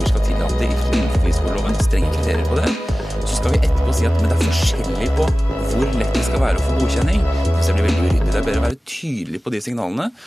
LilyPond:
<<
  \new Staff \with { instrumentName = "String section" } { \time 4/4 \key cis \dorian \tempo 4 = 138 << { <gis gis' dis''>1~ | <gis gis' dis''>1 | <cis' gis' e''>1~ | <cis' gis' e''>1~ |
<cis' gis' e''>1 | } \\ { b'1~ | b'1~ | b'1~ | b'1~ |
b'1 | } >> }
  \new Staff \with { instrumentName = "Wobble bass" } { \clef bass \time 4/4 \key cis \dorian gis,,4 b,,4. dis,4 gis,,8 | r8 dis,4. r8 gis,,8. gis,,8 dis,16 | cis,4 e,4. gis,,4 cis,8 | r8 gis,,4. b,,4 cis,8 cis,8 |
cis,4 e,4. gis,,4 cis,8 | }
  \new DrumStaff \with { instrumentName = "Drums" } \drummode { \time 4/4 <hh bd>16 hh8. hh8 hho16 hh16 <hh sn>8 <hh bd>16 ss16 hh16 hh16 hho16 <hh ss>32 hh32 | <hh bd ss>16 hh8. hh16 ss16 hho16 hh16 <hh sn>8 <hh bd>16 ss16 hh16 hh16 hho16 hh32 hh32 | <hh bd>16 hh8. hh8 hho16 hh16 <hh sn>8 <hh bd>16 ss16 hh16 hh16 hho16 <hh ss>32 hh32 | <hh bd ss>16 hh8. hh16 ss16 hho16 hh16 <hh sn>8 <hh bd>16 ss16 hh16 hh16 hho16 hh32 hh32 |
<hh bd>16 hh8. hh8 hho16 hh16 <hh sn>8 <hh bd>16 ss16 hh16 hh16 hho16 <hh ss>16 | }
>>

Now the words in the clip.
vi skal tillate innenfor friskoleloven, strenge kriterier på det, så skal vi etterpå si at men det er forskjellig på hvor lett det skal være å få godkjenning. Det synes jeg blir veldig uryddig. Det er bedre å være tydelig på de signalene.